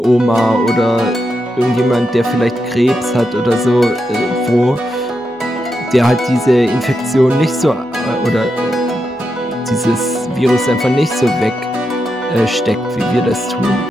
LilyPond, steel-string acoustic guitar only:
\new Staff \with { instrumentName = "Steel-string acoustic guitar" } { \time 4/4 \key b \dorian \tempo 4 = 190 << { r4 <fis b d' fis'>8 <d' fis'>8 r4 <fis b d' fis'>4 | r4 <fis b d' fis'>8 <d' fis'>8 r4 <fis b d' fis'>8 <d' fis'>8 | r4 <fis b d' fis'>4 r4 <fis b d' fis'>4 | r4 <fis b d' fis'>4 r4 <fis b d' fis'>4 |
r4 <e gis b e'>8 <b e'>8 r4 <e gis b e'>8 <b e'>8 | r4 <e gis b e'>4 r4 <e gis b e'>8 <b e'>8 | r4 <e gis b e'>8 <b e'>8 r4 <e gis b e'>4 | r4 <e gis b e'>4 r4 <e gis b e'>4 |
r4 <fis b d' fis'>4 r4 <fis b d' fis'>4 | r4 <fis b d' fis'>4 r4 <fis b d' fis'>8 <d' fis'>8 | r4 <fis b d' fis'>8 <d' fis'>8 r4 <fis b d' fis'>8 <d' fis'>8 | } \\ { b,2 fis,2 | b,2 fis,2 | b,2 fis,2 | b,2 fis,2 |
e,2 b,2 | e,2 b,2 | e,2 b,2 | e,2 b,2 |
b,2 fis,2 | b,2 fis,2 | b,2 fis,2 | } >> }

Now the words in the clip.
Oma oder irgendjemand, der vielleicht Krebs hat oder so, äh, wo der halt diese Infektion nicht so äh, oder äh, dieses Virus einfach nicht so wegsteckt, äh, wie wir das tun.